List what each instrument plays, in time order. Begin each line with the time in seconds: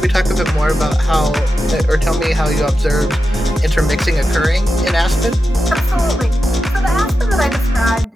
0.03 kick, closed hi-hat, shekere
0.14 closed hi-hat, shekere
0.25 analog synth bass F1, open hi-hat
0.36 closed hi-hat, shekere
0.47 kick, clap, closed hi-hat, shekere
0.58 closed hi-hat, shekere
0.69 analog synth bass F1, open hi-hat
0.80 closed hi-hat, shekere
0.91 kick, closed hi-hat, shekere
1.03 closed hi-hat, shekere
1.14 analog synth bass F1, open hi-hat
1.25 closed hi-hat, shekere
1.35 kick, clap, closed hi-hat, shekere
1.47 closed hi-hat, shekere
1.58 analog synth bass D#1, open hi-hat
1.69 shekere
1.80 kick, closed hi-hat, shekere
1.91 closed hi-hat, shekere
2.02 analog synth bass F1, open hi-hat
2.13 closed hi-hat, shekere
2.24 kick, clap, closed hi-hat, shekere
2.35 closed hi-hat, shekere
2.46 analog synth bass F1, open hi-hat
2.57 closed hi-hat, shekere
2.68 kick, closed hi-hat, shekere
2.79 closed hi-hat, shekere
2.90 analog synth bass F1, open hi-hat
3.01 closed hi-hat, shekere
3.12 kick, clap, closed hi-hat, shekere
3.23 closed hi-hat, shekere
3.34 analog synth bass D#1, open hi-hat
3.45 shekere
3.56 kick, closed hi-hat, shekere
3.67 closed hi-hat, shekere
3.78 analog synth bass A#1, open hi-hat
3.89 closed hi-hat, shekere
4.00 kick, clap, closed hi-hat, shekere
4.11 closed hi-hat, shekere
4.22 analog synth bass A#1, open hi-hat
4.33 closed hi-hat, shekere
4.44 kick, closed hi-hat, shekere
4.55 closed hi-hat, shekere
4.66 analog synth bass A#1, open hi-hat
4.77 closed hi-hat, shekere
4.88 kick, clap, closed hi-hat, shekere
4.99 closed hi-hat, shekere
5.11 analog synth bass G#1, open hi-hat
5.22 shekere
5.33 kick, closed hi-hat, shekere
5.43 closed hi-hat, shekere
5.55 analog synth bass A#1, open hi-hat
5.66 closed hi-hat, shekere
5.77 kick, clap, closed hi-hat, shekere
5.88 closed hi-hat, shekere
5.99 analog synth bass A#1, open hi-hat
6.10 closed hi-hat, shekere
6.21 kick, closed hi-hat, shekere
6.32 closed hi-hat, shekere
6.43 analog synth bass A#1, open hi-hat
6.54 closed hi-hat, shekere
6.65 kick, clap, closed hi-hat, shekere
6.75 closed hi-hat, shekere
6.87 analog synth bass G#1, open hi-hat
6.99 shekere
7.09 kick, closed hi-hat, shekere
7.20 closed hi-hat, shekere
7.31 analog synth bass C2, open hi-hat
7.41 closed hi-hat, shekere
7.53 kick, clap, closed hi-hat, shekere
7.64 closed hi-hat, shekere
7.75 analog synth bass C2, open hi-hat
7.86 closed hi-hat, shekere
7.97 kick, closed hi-hat, shekere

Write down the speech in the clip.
we talk a bit more about how, eh, or tell me how you observed intermixing occurring in Aspen? Absolutely. So, the Aspen that I described